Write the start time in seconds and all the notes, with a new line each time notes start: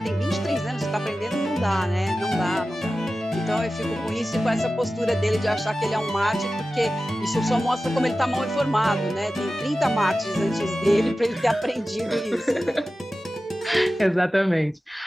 0.06 G2 B4
0.19 D5
0.30 G3 B3 D4 G4 C#5
0.44 D4 G4 E5
0.56 D3 D5
0.69 G4
0.81 G3 B3 D4 G4 B4
0.96 D5
1.06 G2 C#5
1.19 B4
1.31 G3 B3 D4 G4 C#5
1.45 D4 G4 A4
1.56 F#2 B4
1.70 G4
1.81 G2
2.06 A2 A5
2.19 G5
2.31 E3 A3 C#4 E4 F#5
2.44 C#4 E4 F5
2.55 E2 E5
2.69 D5
2.81 E3 A3 C#4 E4 C#5
2.95 B4
3.07 A2 C#5
3.20 E5
3.32 E3 A3 C#4 E4 G5
3.46 F#5
3.57 E2 E5
3.71 D5
3.82 E3 A3 C#4 E4 C#5
3.96 C#4 E4 B4
4.07 A2 C#5
4.21 D5
4.32 E3 A3 C#4 E4 E5
4.46 F5
4.58 B2 E5
4.83 A2
4.97 E5
5.08 G2 D5
5.33 G3 B3 D4 G4
5.46 D4 G4 F#5
5.57 D3 G5
5.72 A5
5.83 G3 B3 D4 G4 B5
5.97 D4 G4 C#6
6.08 G2 B5
6.23 A5
6.33 G3 B3 D4 G4 B5
6.42 C#6
6.52 A5
6.59 D3 G5
6.73 F#5
6.83 G3 B3 D4 G4 A5
6.98 B5
7.09 A2 C#6
7.22 B5
7.34 E3 A3 C#4 E4 A5
7.47 F#5
7.58 E2 G5
7.84 E3 A3 C#4 E4
7.97 C#4 E4 F#5
8.08 G2 E5
8.22 D#5
8.34 G3 B3 D4 G4 D5
8.48 B4
8.60 D3
8.84 G3 B3 D4 G4 C#5
8.98 A#4
9.09 G2 B4
9.23 C#5
9.34 G3 B3 D4 G4 D5
9.48 D4 G4 D#5
9.59 D3 D5
9.72 E5
9.83 G3 B3 D4 G4 F#5
9.98 D#5
10.09 A2 E5
10.23 D5
10.34 E3 A3 C#4 E4 C#5
10.48 C#4 E4 B4
10.60 E2 C#5
10.85 E3 A3 C#4 E4
11.25 B4
11.36 C#5
11.50 D#5
11.62 E5
11.75 A4
11.87 C#5
11.99 E5
12.11 D5
12.25 C#5
12.36 C5
12.50 A#4
12.61 B4
12.75 D4
12.86 G4
13.00 B4
13.12 C#5
13.25 B4
13.36 A4
13.50 G4
13.61 A4
13.74 F#4
13.86 G4
14.00 F4